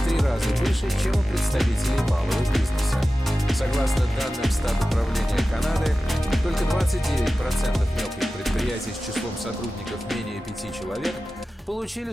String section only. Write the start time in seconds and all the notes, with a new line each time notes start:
Already playing: A#3 D4 G4 C5
1.13 C4 D#4 G#4 D#5
3.03 F5
4.91 A#3 G4 D#5
8.69 G#3 C4 F4 C5